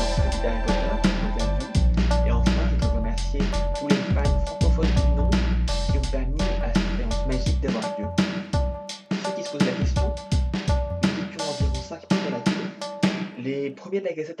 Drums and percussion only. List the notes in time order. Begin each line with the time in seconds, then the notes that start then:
0.17 kick, tabla na, tabla ge
0.32 closed hi-hat, tabla na
0.68 snare, closed hi-hat, tabla na
0.90 tabla na
1.04 snare, closed hi-hat, tabla na
1.39 closed hi-hat, tabla na
1.60 closed hi-hat, tabla na
1.75 kick, closed hi-hat, tabla na
1.97 snare
2.11 closed hi-hat, tabla na
2.32 tabla na, tabla ge
2.45 snare, closed hi-hat, tabla na
2.82 kick, closed hi-hat, tabla na
3.04 tabla na
3.18 closed hi-hat, tabla na
3.40 snare
3.53 closed hi-hat, tabla na
3.74 closed hi-hat, tabla na
3.89 snare, closed hi-hat, tabla na
4.11 kick
4.25 kick, closed hi-hat, tabla na
4.47 closed hi-hat, tabla na
4.61 kick, closed hi-hat, tabla na
4.83 snare
4.96 kick, closed hi-hat, tabla na
5.18 tabla na, tabla ge
5.32 snare, closed hi-hat, tabla na
5.68 open hi-hat, tabla na
5.89 kick, tabla na, tabla ge
6.04 closed hi-hat, tabla na
6.39 snare, closed hi-hat, tabla na
6.61 tabla na
6.75 snare, closed hi-hat, tabla na
7.11 closed hi-hat, tabla na
7.32 closed hi-hat, tabla na
7.46 kick, closed hi-hat, tabla na
7.68 snare
7.82 closed hi-hat, tabla na
8.03 tabla na, tabla ge
8.18 snare, closed hi-hat
8.53 kick, closed hi-hat, tabla na
8.74 tabla na
8.89 closed hi-hat, tabla na
9.11 snare
9.25 closed hi-hat, tabla na
9.46 closed hi-hat, tabla na
9.60 snare, closed hi-hat, tabla na
9.82 kick
9.96 kick, closed hi-hat, tabla na
10.17 closed hi-hat, tabla na
10.31 kick, closed hi-hat, tabla na
10.54 snare
10.68 kick, closed hi-hat, tabla na
10.90 tabla na, tabla ge
11.03 snare, closed hi-hat, tabla na
11.39 open hi-hat, tabla na
11.60 kick, tabla na, tabla ge
11.74 closed hi-hat, tabla na
12.10 snare, closed hi-hat, tabla na
12.32 tabla na
12.46 snare, closed hi-hat, tabla na
12.81 closed hi-hat, tabla na
13.03 snare, closed hi-hat, tabla na